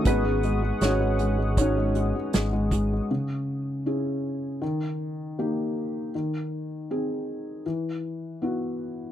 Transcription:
<<
  \new Staff \with { instrumentName = "Analog synth pad" } { \time 4/4 \key cis \minor \tempo 4 = 79 <gis' fis'' cis''' dis'''>1 | r1 | r1 | }
  \new Staff \with { instrumentName = "Vibraphone" } { \time 4/4 \key cis \minor <cis' fis' gis'>2.~ <cis' fis' gis'>8 r8 | r1 | r1 | }
  \new Staff \with { instrumentName = "Felt piano" } { \time 4/4 \key cis \minor <b dis' fis' b'>4 <cis' fis' cis''>4 <cis' fis' cis''>4. r8 | r1 | r1 | }
  \new Staff \with { instrumentName = "Felt piano" } { \clef bass \time 4/4 \key cis \minor gis16 gis16 gis16 gis16 gis16 gis16 gis16 gis16 dis'16 gis16 gis16 gis16 gis16 gis16 gis16 gis16 | cis4 <cis' e' gis'>4 dis4 <ais dis' g'>4 | dis4 <bis dis' gis'>4 e4 <b e' fis'>4 | }
  \new Staff \with { instrumentName = "Fingered electric bass" } { \clef bass \time 4/4 \key cis \minor gis,,4 gis,,2 gis,,4 | r1 | r1 | }
  \new DrumStaff \with { instrumentName = "Drums" } \drummode { \time 4/4 <hh bd>8 hh8 <hh sn>8 hh8 <hh bd>8 hh8 <hh sn>8 <hh bd>8 | r4 r4 r4 r4 | r4 r4 r4 r4 | }
>>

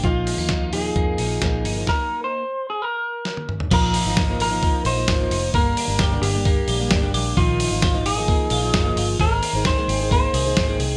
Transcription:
<<
  \new Staff \with { instrumentName = "Clean electric guitar" } { \time 4/4 \key bes \mixolydian \tempo 4 = 131 f'4. aes'2~ aes'8 | bes'8. c''4 aes'16 bes'4. r8 | bes'4. bes'4 c''4. | bes'4. g'2 r8 |
f'4. aes'2~ aes'8 | bes'4 c''4 c''4. r8 | }
  \new Staff \with { instrumentName = "Clean electric guitar" } { \time 4/4 \key bes \mixolydian f8 aes16 bes16 ees'8 f8 bes8 ees'8 bes8 ees'8 | r1 | f8 bes8 ees'8 bes8 f8 ees'8 bes8 ees'8 | bes8 d'8 g'8 d'8 bes8 g'8 d'8 g'8 |
ees8 ees'8 f'8 ees'8 bes8 f'8 ees'8 f'8 | ees8 c'8 aes'8 c'8 bes8 aes'8 c'8 aes'8 | }
  \new Staff \with { instrumentName = "Steel-string acoustic guitar" } { \time 4/4 \key bes \mixolydian <bes, f bes ees'>8. <f bes ees'>8. <bes, f bes ees'>4 <bes, f bes ees'>8 <bes, f bes ees'>8. <f bes ees'>16 | r1 | <bes, f bes ees'>8. <f bes ees'>8 <bes, f bes ees'>8 <f bes ees'>4 <f bes ees'>8 <f bes ees'>8. | <d g bes d'>8. <g bes d'>8 <g, d g bes d'>8 <g bes d'>4 <g bes d'>8 <g bes d'>8. |
<ees f bes ees'>8. <f bes ees'>8 <bes, ees f bes ees'>8 <f bes ees'>4 <f bes ees'>8 <f bes ees'>8. | <bes ees' aes' c''>8. <ees' aes' c''>8 <aes bes ees' aes' c''>8 <ees' aes' c''>4 <ees' aes' c''>8 <ees' aes' c''>8. | }
  \new Staff \with { instrumentName = "Fingered electric bass" } { \clef bass \time 4/4 \key bes \mixolydian bes,,8. ees,4~ ees,16 f,8 bes,,8 bes,,8 g,,8 | r1 | bes,,8. aes,,4. r16 bes,,8 aes,,8 f,,8 | g,,8 r16 g,,8. g,,4 bes,,8 g,,8 bes,,8 |
bes,,8. aes,,4. r16 bes,,8 g,,8 g,,8 | aes,,8 r16 aes,,8 r16 aes,,4 c,8 aes,,8 c,8 | }
  \new DrumStaff \with { instrumentName = "Drums" } \drummode { \time 4/4 <hh bd>8 hho8 <hh bd sn>8 hho8 <hh bd>8 hho8 <hh bd sn>8 hho8 | <bd sn>4 r4 r4 sn16 tommh16 toml16 tomfh16 | <cymc hho bd>8 hho8 <bd sn>8 hho8 <hho bd>8 hho8 <hho bd sn>8 hho8 | <hho bd>8 hho8 <hho bd sn>8 hho8 <hho bd>8 hho8 <hho bd sn>8 hho8 |
<hho bd>8 hho8 <hho bd sn>8 hho8 <hho bd>8 hho8 <hho bd sn>8 hho8 | <hho bd>8 hho8 <hho bd sn>8 hho8 <hho bd>8 hho8 <hho bd sn>8 hho8 | }
>>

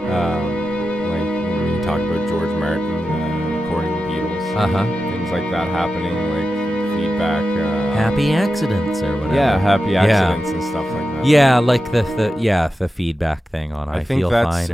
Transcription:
<<
  \new Staff \with { instrumentName = "Violin" } { \time 4/4 \key ees \minor \tempo 4 = 78 ces''1 | bes'1 | ces''1 | bes'2.~ bes'8. r16 | }
  \new Staff \with { instrumentName = "Harmonium" } { \time 4/4 \key ees \minor << { <aes' ces''>1 | <ges' bes'>1 | <aes' ces''>1 | <ges' bes'>1 | } \\ { dis'1 | ees'1~ | ees'1 | ees'1 | } >> }
  \new Staff \with { instrumentName = "Viola" } { \time 4/4 \key ees \minor dis'1 | ees'1~ | ees'1 | ees'2.~ ees'8. r16 | }
  \new Staff \with { instrumentName = "Upright piano" } { \time 4/4 \key ees \minor ces,8 ces'8 aes'8 ees'8 ces,8 ces'8 aes'8 ees'8 | ees,8 bes8 ges'8 ees'8 bes,8 bes8 ges'8 ees'8 | aes,8 ces'8 aes'8 ees'8 ees8 ces'8 aes'8 ees'8 | ees,8 bes8 ges'8 ees'8 bes,8 bes8 ges'8 ees'8 | }
  \new Staff \with { instrumentName = "Cello" } { \clef bass \time 4/4 \key ees \minor aes1 | ges1 | aes1 | ges2.~ ges8. r16 | }
>>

